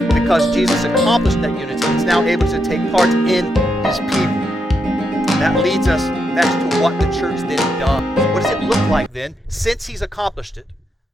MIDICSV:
0, 0, Header, 1, 4, 480
1, 0, Start_track
1, 0, Key_signature, -3, "major"
1, 0, Tempo, 574713
1, 1050, Time_signature, 4, 2, 24, 8
1, 7568, End_track
2, 0, Start_track
2, 0, Title_t, "Upright piano"
2, 0, Program_c, 0, 0
2, 78, Note_on_c, 0, 70, 76
2, 307, Note_off_c, 0, 70, 0
2, 320, Note_on_c, 0, 74, 77
2, 771, Note_off_c, 0, 74, 0
2, 790, Note_on_c, 0, 72, 81
2, 1531, Note_on_c, 0, 70, 73
2, 1541, Note_off_c, 0, 72, 0
2, 1753, Note_off_c, 0, 70, 0
2, 1773, Note_on_c, 0, 68, 72
2, 2010, Note_on_c, 0, 67, 66
2, 2018, Note_off_c, 0, 68, 0
2, 2456, Note_off_c, 0, 67, 0
2, 2492, Note_on_c, 0, 70, 82
2, 2937, Note_off_c, 0, 70, 0
2, 2973, Note_on_c, 0, 72, 80
2, 3195, Note_off_c, 0, 72, 0
2, 3215, Note_on_c, 0, 75, 93
2, 3899, Note_off_c, 0, 75, 0
2, 4636, Note_on_c, 0, 72, 72
2, 5372, Note_on_c, 0, 70, 76
2, 5384, Note_off_c, 0, 72, 0
2, 5609, Note_on_c, 0, 68, 74
2, 5618, Note_off_c, 0, 70, 0
2, 5832, Note_off_c, 0, 68, 0
2, 5840, Note_on_c, 0, 67, 77
2, 6291, Note_off_c, 0, 67, 0
2, 6333, Note_on_c, 0, 70, 84
2, 6822, Note_on_c, 0, 72, 81
2, 6826, Note_off_c, 0, 70, 0
2, 7055, Note_on_c, 0, 75, 91
2, 7063, Note_off_c, 0, 72, 0
2, 7568, Note_off_c, 0, 75, 0
2, 7568, End_track
3, 0, Start_track
3, 0, Title_t, "Steel-string acoustic guitar"
3, 0, Program_c, 1, 25
3, 0, Note_on_c, 1, 62, 53
3, 0, Note_on_c, 1, 70, 47
3, 78, Note_on_c, 1, 53, 54
3, 86, Note_off_c, 1, 62, 0
3, 87, Note_off_c, 1, 70, 0
3, 88, Note_on_c, 1, 58, 60
3, 96, Note_on_c, 1, 62, 55
3, 103, Note_on_c, 1, 70, 65
3, 188, Note_off_c, 1, 70, 0
3, 195, Note_off_c, 1, 62, 0
3, 198, Note_on_c, 1, 70, 51
3, 204, Note_off_c, 1, 53, 0
3, 205, Note_on_c, 1, 62, 44
3, 206, Note_off_c, 1, 58, 0
3, 216, Note_on_c, 1, 58, 46
3, 221, Note_on_c, 1, 53, 40
3, 431, Note_off_c, 1, 70, 0
3, 441, Note_on_c, 1, 70, 52
3, 442, Note_off_c, 1, 62, 0
3, 450, Note_off_c, 1, 58, 0
3, 452, Note_on_c, 1, 62, 53
3, 456, Note_off_c, 1, 53, 0
3, 460, Note_on_c, 1, 58, 48
3, 467, Note_on_c, 1, 53, 42
3, 565, Note_off_c, 1, 53, 0
3, 565, Note_off_c, 1, 70, 0
3, 565, Note_on_c, 1, 46, 73
3, 567, Note_off_c, 1, 58, 0
3, 569, Note_on_c, 1, 50, 79
3, 571, Note_off_c, 1, 62, 0
3, 575, Note_on_c, 1, 53, 73
3, 577, Note_on_c, 1, 58, 76
3, 580, Note_on_c, 1, 62, 78
3, 585, Note_on_c, 1, 70, 80
3, 793, Note_off_c, 1, 53, 0
3, 803, Note_off_c, 1, 58, 0
3, 803, Note_on_c, 1, 53, 59
3, 807, Note_off_c, 1, 46, 0
3, 809, Note_off_c, 1, 50, 0
3, 811, Note_off_c, 1, 62, 0
3, 813, Note_on_c, 1, 58, 57
3, 816, Note_off_c, 1, 70, 0
3, 821, Note_on_c, 1, 62, 62
3, 826, Note_on_c, 1, 70, 57
3, 1046, Note_off_c, 1, 53, 0
3, 1051, Note_off_c, 1, 58, 0
3, 1054, Note_on_c, 1, 51, 70
3, 1055, Note_off_c, 1, 62, 0
3, 1058, Note_off_c, 1, 70, 0
3, 1058, Note_on_c, 1, 53, 65
3, 1062, Note_on_c, 1, 58, 76
3, 1063, Note_on_c, 1, 63, 66
3, 1070, Note_on_c, 1, 67, 67
3, 1277, Note_off_c, 1, 53, 0
3, 1287, Note_on_c, 1, 53, 51
3, 1290, Note_off_c, 1, 58, 0
3, 1292, Note_off_c, 1, 51, 0
3, 1296, Note_off_c, 1, 63, 0
3, 1299, Note_off_c, 1, 67, 0
3, 1300, Note_on_c, 1, 58, 50
3, 1305, Note_on_c, 1, 63, 52
3, 1310, Note_on_c, 1, 67, 56
3, 1400, Note_off_c, 1, 67, 0
3, 1408, Note_off_c, 1, 53, 0
3, 1410, Note_on_c, 1, 67, 42
3, 1415, Note_off_c, 1, 58, 0
3, 1417, Note_off_c, 1, 63, 0
3, 1426, Note_on_c, 1, 63, 38
3, 1431, Note_on_c, 1, 58, 35
3, 1530, Note_off_c, 1, 58, 0
3, 1530, Note_off_c, 1, 67, 0
3, 1530, Note_on_c, 1, 51, 69
3, 1534, Note_off_c, 1, 63, 0
3, 1535, Note_on_c, 1, 53, 67
3, 1540, Note_on_c, 1, 58, 63
3, 1544, Note_on_c, 1, 63, 73
3, 1546, Note_on_c, 1, 67, 79
3, 1643, Note_off_c, 1, 67, 0
3, 1650, Note_off_c, 1, 51, 0
3, 1652, Note_off_c, 1, 53, 0
3, 1653, Note_on_c, 1, 67, 43
3, 1654, Note_off_c, 1, 58, 0
3, 1655, Note_off_c, 1, 63, 0
3, 1665, Note_on_c, 1, 63, 41
3, 1675, Note_on_c, 1, 58, 38
3, 1762, Note_off_c, 1, 58, 0
3, 1765, Note_on_c, 1, 53, 50
3, 1769, Note_off_c, 1, 63, 0
3, 1771, Note_off_c, 1, 67, 0
3, 1772, Note_on_c, 1, 58, 57
3, 1779, Note_on_c, 1, 63, 52
3, 1789, Note_on_c, 1, 67, 60
3, 2113, Note_off_c, 1, 67, 0
3, 2123, Note_on_c, 1, 67, 46
3, 2126, Note_off_c, 1, 63, 0
3, 2127, Note_off_c, 1, 53, 0
3, 2131, Note_off_c, 1, 58, 0
3, 2136, Note_on_c, 1, 63, 44
3, 2148, Note_on_c, 1, 58, 36
3, 2243, Note_on_c, 1, 53, 45
3, 2244, Note_off_c, 1, 58, 0
3, 2246, Note_off_c, 1, 67, 0
3, 2247, Note_off_c, 1, 63, 0
3, 2254, Note_on_c, 1, 58, 52
3, 2257, Note_on_c, 1, 63, 52
3, 2264, Note_on_c, 1, 67, 58
3, 2357, Note_off_c, 1, 67, 0
3, 2366, Note_off_c, 1, 53, 0
3, 2366, Note_off_c, 1, 63, 0
3, 2367, Note_on_c, 1, 67, 49
3, 2371, Note_off_c, 1, 58, 0
3, 2376, Note_on_c, 1, 63, 44
3, 2388, Note_on_c, 1, 58, 38
3, 2488, Note_off_c, 1, 67, 0
3, 2489, Note_off_c, 1, 58, 0
3, 2490, Note_on_c, 1, 51, 65
3, 2493, Note_off_c, 1, 63, 0
3, 2497, Note_on_c, 1, 53, 72
3, 2499, Note_on_c, 1, 58, 72
3, 2501, Note_on_c, 1, 63, 71
3, 2509, Note_on_c, 1, 67, 69
3, 2718, Note_off_c, 1, 53, 0
3, 2727, Note_off_c, 1, 58, 0
3, 2728, Note_on_c, 1, 53, 51
3, 2730, Note_off_c, 1, 51, 0
3, 2733, Note_off_c, 1, 63, 0
3, 2737, Note_on_c, 1, 58, 59
3, 2739, Note_off_c, 1, 67, 0
3, 2743, Note_on_c, 1, 63, 58
3, 2749, Note_on_c, 1, 67, 62
3, 2832, Note_off_c, 1, 67, 0
3, 2842, Note_on_c, 1, 67, 43
3, 2844, Note_off_c, 1, 63, 0
3, 2849, Note_off_c, 1, 53, 0
3, 2853, Note_off_c, 1, 58, 0
3, 2854, Note_on_c, 1, 63, 38
3, 2864, Note_on_c, 1, 58, 37
3, 2963, Note_on_c, 1, 44, 66
3, 2966, Note_off_c, 1, 67, 0
3, 2966, Note_on_c, 1, 51, 67
3, 2968, Note_off_c, 1, 63, 0
3, 2969, Note_off_c, 1, 58, 0
3, 2971, Note_on_c, 1, 56, 63
3, 2972, Note_on_c, 1, 60, 68
3, 2978, Note_on_c, 1, 63, 76
3, 2979, Note_on_c, 1, 68, 75
3, 3192, Note_off_c, 1, 56, 0
3, 3201, Note_off_c, 1, 60, 0
3, 3202, Note_on_c, 1, 56, 50
3, 3206, Note_off_c, 1, 44, 0
3, 3208, Note_off_c, 1, 51, 0
3, 3210, Note_off_c, 1, 63, 0
3, 3211, Note_on_c, 1, 60, 48
3, 3214, Note_off_c, 1, 68, 0
3, 3220, Note_on_c, 1, 63, 57
3, 3226, Note_on_c, 1, 68, 58
3, 3312, Note_off_c, 1, 68, 0
3, 3321, Note_off_c, 1, 63, 0
3, 3322, Note_on_c, 1, 68, 44
3, 3326, Note_off_c, 1, 56, 0
3, 3327, Note_off_c, 1, 60, 0
3, 3331, Note_on_c, 1, 63, 44
3, 3337, Note_on_c, 1, 60, 38
3, 3343, Note_on_c, 1, 56, 33
3, 3437, Note_off_c, 1, 56, 0
3, 3439, Note_off_c, 1, 60, 0
3, 3440, Note_on_c, 1, 44, 65
3, 3442, Note_off_c, 1, 63, 0
3, 3446, Note_off_c, 1, 68, 0
3, 3446, Note_on_c, 1, 51, 70
3, 3447, Note_on_c, 1, 56, 79
3, 3449, Note_on_c, 1, 60, 75
3, 3452, Note_on_c, 1, 63, 77
3, 3456, Note_on_c, 1, 68, 85
3, 3547, Note_off_c, 1, 68, 0
3, 3557, Note_on_c, 1, 68, 44
3, 3558, Note_off_c, 1, 63, 0
3, 3564, Note_off_c, 1, 60, 0
3, 3565, Note_off_c, 1, 44, 0
3, 3568, Note_off_c, 1, 51, 0
3, 3568, Note_off_c, 1, 56, 0
3, 3568, Note_on_c, 1, 63, 45
3, 3574, Note_on_c, 1, 60, 41
3, 3582, Note_on_c, 1, 56, 34
3, 3672, Note_off_c, 1, 56, 0
3, 3682, Note_on_c, 1, 56, 57
3, 3683, Note_off_c, 1, 68, 0
3, 3684, Note_off_c, 1, 60, 0
3, 3689, Note_off_c, 1, 63, 0
3, 3694, Note_on_c, 1, 60, 55
3, 3699, Note_on_c, 1, 63, 54
3, 3706, Note_on_c, 1, 68, 55
3, 4030, Note_off_c, 1, 68, 0
3, 4040, Note_off_c, 1, 63, 0
3, 4040, Note_on_c, 1, 68, 51
3, 4046, Note_off_c, 1, 56, 0
3, 4049, Note_off_c, 1, 60, 0
3, 4050, Note_on_c, 1, 63, 47
3, 4059, Note_on_c, 1, 60, 45
3, 4063, Note_on_c, 1, 56, 43
3, 4149, Note_off_c, 1, 56, 0
3, 4156, Note_off_c, 1, 60, 0
3, 4159, Note_on_c, 1, 56, 55
3, 4165, Note_off_c, 1, 68, 0
3, 4166, Note_on_c, 1, 60, 56
3, 4167, Note_off_c, 1, 63, 0
3, 4177, Note_on_c, 1, 63, 61
3, 4182, Note_on_c, 1, 68, 59
3, 4264, Note_off_c, 1, 68, 0
3, 4273, Note_off_c, 1, 63, 0
3, 4274, Note_on_c, 1, 68, 59
3, 4280, Note_off_c, 1, 60, 0
3, 4283, Note_on_c, 1, 63, 54
3, 4284, Note_off_c, 1, 56, 0
3, 4290, Note_on_c, 1, 60, 51
3, 4297, Note_on_c, 1, 56, 44
3, 4399, Note_off_c, 1, 56, 0
3, 4401, Note_on_c, 1, 44, 74
3, 4402, Note_off_c, 1, 68, 0
3, 4403, Note_off_c, 1, 60, 0
3, 4404, Note_off_c, 1, 63, 0
3, 4406, Note_on_c, 1, 51, 75
3, 4409, Note_on_c, 1, 56, 82
3, 4413, Note_on_c, 1, 60, 81
3, 4414, Note_on_c, 1, 63, 79
3, 4415, Note_on_c, 1, 68, 88
3, 4627, Note_off_c, 1, 56, 0
3, 4634, Note_off_c, 1, 60, 0
3, 4637, Note_on_c, 1, 56, 55
3, 4642, Note_off_c, 1, 63, 0
3, 4644, Note_on_c, 1, 60, 54
3, 4645, Note_off_c, 1, 44, 0
3, 4648, Note_off_c, 1, 51, 0
3, 4649, Note_off_c, 1, 68, 0
3, 4652, Note_on_c, 1, 63, 56
3, 4659, Note_on_c, 1, 68, 56
3, 4751, Note_off_c, 1, 68, 0
3, 4760, Note_off_c, 1, 63, 0
3, 4761, Note_on_c, 1, 68, 46
3, 4763, Note_off_c, 1, 56, 0
3, 4767, Note_off_c, 1, 60, 0
3, 4770, Note_on_c, 1, 63, 43
3, 4777, Note_on_c, 1, 60, 38
3, 4785, Note_on_c, 1, 56, 38
3, 4880, Note_off_c, 1, 56, 0
3, 4881, Note_off_c, 1, 60, 0
3, 4884, Note_on_c, 1, 53, 69
3, 4885, Note_off_c, 1, 68, 0
3, 4889, Note_off_c, 1, 63, 0
3, 4892, Note_on_c, 1, 60, 74
3, 4893, Note_on_c, 1, 65, 73
3, 4898, Note_on_c, 1, 68, 78
3, 5107, Note_off_c, 1, 53, 0
3, 5117, Note_off_c, 1, 60, 0
3, 5117, Note_on_c, 1, 53, 54
3, 5126, Note_off_c, 1, 65, 0
3, 5127, Note_on_c, 1, 60, 51
3, 5130, Note_off_c, 1, 68, 0
3, 5136, Note_on_c, 1, 65, 57
3, 5140, Note_on_c, 1, 68, 67
3, 5231, Note_off_c, 1, 68, 0
3, 5241, Note_on_c, 1, 68, 43
3, 5243, Note_off_c, 1, 53, 0
3, 5243, Note_off_c, 1, 65, 0
3, 5248, Note_off_c, 1, 60, 0
3, 5253, Note_on_c, 1, 65, 44
3, 5260, Note_on_c, 1, 60, 38
3, 5359, Note_off_c, 1, 60, 0
3, 5365, Note_off_c, 1, 68, 0
3, 5365, Note_on_c, 1, 53, 65
3, 5367, Note_off_c, 1, 65, 0
3, 5369, Note_on_c, 1, 60, 79
3, 5377, Note_on_c, 1, 65, 74
3, 5378, Note_on_c, 1, 68, 88
3, 5475, Note_off_c, 1, 68, 0
3, 5485, Note_off_c, 1, 65, 0
3, 5485, Note_on_c, 1, 68, 42
3, 5487, Note_off_c, 1, 53, 0
3, 5489, Note_off_c, 1, 60, 0
3, 5495, Note_on_c, 1, 65, 45
3, 5507, Note_on_c, 1, 60, 35
3, 5604, Note_off_c, 1, 60, 0
3, 5605, Note_on_c, 1, 53, 50
3, 5607, Note_off_c, 1, 68, 0
3, 5609, Note_off_c, 1, 65, 0
3, 5614, Note_on_c, 1, 60, 51
3, 5619, Note_on_c, 1, 65, 54
3, 5627, Note_on_c, 1, 68, 63
3, 5958, Note_off_c, 1, 68, 0
3, 5967, Note_off_c, 1, 53, 0
3, 5968, Note_on_c, 1, 68, 43
3, 5972, Note_off_c, 1, 60, 0
3, 5972, Note_off_c, 1, 65, 0
3, 5982, Note_on_c, 1, 65, 43
3, 5993, Note_on_c, 1, 60, 37
3, 6088, Note_off_c, 1, 60, 0
3, 6089, Note_off_c, 1, 68, 0
3, 6091, Note_on_c, 1, 53, 48
3, 6096, Note_off_c, 1, 65, 0
3, 6098, Note_on_c, 1, 60, 49
3, 6105, Note_on_c, 1, 65, 54
3, 6110, Note_on_c, 1, 68, 54
3, 6206, Note_off_c, 1, 68, 0
3, 6210, Note_off_c, 1, 53, 0
3, 6214, Note_off_c, 1, 60, 0
3, 6216, Note_on_c, 1, 68, 47
3, 6217, Note_off_c, 1, 65, 0
3, 6228, Note_on_c, 1, 65, 47
3, 6243, Note_on_c, 1, 60, 38
3, 6330, Note_off_c, 1, 60, 0
3, 6333, Note_off_c, 1, 68, 0
3, 6335, Note_off_c, 1, 65, 0
3, 6335, Note_on_c, 1, 53, 61
3, 6340, Note_on_c, 1, 60, 70
3, 6345, Note_on_c, 1, 65, 78
3, 6350, Note_on_c, 1, 68, 73
3, 6572, Note_off_c, 1, 53, 0
3, 6575, Note_off_c, 1, 60, 0
3, 6576, Note_on_c, 1, 56, 51
3, 6577, Note_off_c, 1, 65, 0
3, 6580, Note_off_c, 1, 68, 0
3, 6588, Note_on_c, 1, 60, 57
3, 6594, Note_on_c, 1, 63, 57
3, 6602, Note_on_c, 1, 68, 57
3, 6813, Note_off_c, 1, 56, 0
3, 6816, Note_off_c, 1, 60, 0
3, 6816, Note_on_c, 1, 44, 65
3, 6816, Note_on_c, 1, 51, 67
3, 6819, Note_off_c, 1, 63, 0
3, 6819, Note_off_c, 1, 68, 0
3, 6823, Note_on_c, 1, 56, 71
3, 6826, Note_on_c, 1, 60, 70
3, 6829, Note_on_c, 1, 63, 75
3, 6829, Note_on_c, 1, 68, 86
3, 7043, Note_off_c, 1, 56, 0
3, 7053, Note_off_c, 1, 44, 0
3, 7053, Note_off_c, 1, 51, 0
3, 7053, Note_on_c, 1, 56, 52
3, 7054, Note_off_c, 1, 60, 0
3, 7059, Note_off_c, 1, 63, 0
3, 7059, Note_off_c, 1, 68, 0
3, 7064, Note_on_c, 1, 60, 59
3, 7070, Note_on_c, 1, 63, 57
3, 7077, Note_on_c, 1, 68, 54
3, 7158, Note_off_c, 1, 68, 0
3, 7167, Note_off_c, 1, 63, 0
3, 7168, Note_on_c, 1, 68, 42
3, 7171, Note_off_c, 1, 56, 0
3, 7173, Note_off_c, 1, 60, 0
3, 7177, Note_on_c, 1, 63, 42
3, 7183, Note_on_c, 1, 60, 35
3, 7192, Note_on_c, 1, 56, 35
3, 7289, Note_off_c, 1, 60, 0
3, 7289, Note_off_c, 1, 68, 0
3, 7290, Note_off_c, 1, 56, 0
3, 7292, Note_on_c, 1, 44, 75
3, 7293, Note_off_c, 1, 63, 0
3, 7295, Note_on_c, 1, 51, 73
3, 7299, Note_on_c, 1, 60, 67
3, 7300, Note_on_c, 1, 56, 74
3, 7305, Note_on_c, 1, 63, 70
3, 7307, Note_on_c, 1, 68, 75
3, 7395, Note_off_c, 1, 68, 0
3, 7405, Note_off_c, 1, 63, 0
3, 7405, Note_on_c, 1, 68, 44
3, 7410, Note_off_c, 1, 44, 0
3, 7412, Note_off_c, 1, 51, 0
3, 7412, Note_off_c, 1, 60, 0
3, 7414, Note_off_c, 1, 56, 0
3, 7415, Note_on_c, 1, 63, 43
3, 7422, Note_on_c, 1, 60, 38
3, 7427, Note_on_c, 1, 56, 38
3, 7517, Note_off_c, 1, 56, 0
3, 7527, Note_off_c, 1, 68, 0
3, 7527, Note_on_c, 1, 56, 52
3, 7528, Note_off_c, 1, 60, 0
3, 7532, Note_off_c, 1, 63, 0
3, 7538, Note_on_c, 1, 60, 56
3, 7568, Note_off_c, 1, 56, 0
3, 7568, Note_off_c, 1, 60, 0
3, 7568, End_track
4, 0, Start_track
4, 0, Title_t, "Drums"
4, 90, Note_on_c, 9, 36, 113
4, 174, Note_off_c, 9, 36, 0
4, 326, Note_on_c, 9, 54, 66
4, 410, Note_off_c, 9, 54, 0
4, 575, Note_on_c, 9, 39, 105
4, 658, Note_off_c, 9, 39, 0
4, 808, Note_on_c, 9, 54, 65
4, 891, Note_off_c, 9, 54, 0
4, 1048, Note_on_c, 9, 36, 101
4, 1132, Note_off_c, 9, 36, 0
4, 1525, Note_on_c, 9, 39, 94
4, 1609, Note_off_c, 9, 39, 0
4, 1767, Note_on_c, 9, 39, 65
4, 1850, Note_off_c, 9, 39, 0
4, 2011, Note_on_c, 9, 36, 93
4, 2095, Note_off_c, 9, 36, 0
4, 2499, Note_on_c, 9, 39, 93
4, 2582, Note_off_c, 9, 39, 0
4, 2971, Note_on_c, 9, 36, 98
4, 3055, Note_off_c, 9, 36, 0
4, 3450, Note_on_c, 9, 39, 86
4, 3533, Note_off_c, 9, 39, 0
4, 3930, Note_on_c, 9, 36, 100
4, 4013, Note_off_c, 9, 36, 0
4, 4418, Note_on_c, 9, 39, 90
4, 4501, Note_off_c, 9, 39, 0
4, 4890, Note_on_c, 9, 36, 91
4, 4974, Note_off_c, 9, 36, 0
4, 5373, Note_on_c, 9, 39, 94
4, 5456, Note_off_c, 9, 39, 0
4, 5614, Note_on_c, 9, 39, 74
4, 5697, Note_off_c, 9, 39, 0
4, 5852, Note_on_c, 9, 36, 101
4, 5935, Note_off_c, 9, 36, 0
4, 6336, Note_on_c, 9, 39, 95
4, 6419, Note_off_c, 9, 39, 0
4, 6572, Note_on_c, 9, 36, 92
4, 6655, Note_off_c, 9, 36, 0
4, 7291, Note_on_c, 9, 39, 90
4, 7374, Note_off_c, 9, 39, 0
4, 7568, End_track
0, 0, End_of_file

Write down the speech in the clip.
Because Jesus accomplished that unity, it's now able to take part in his people. That leads us next to what the church then does. What does it look like then, since he's accomplished it?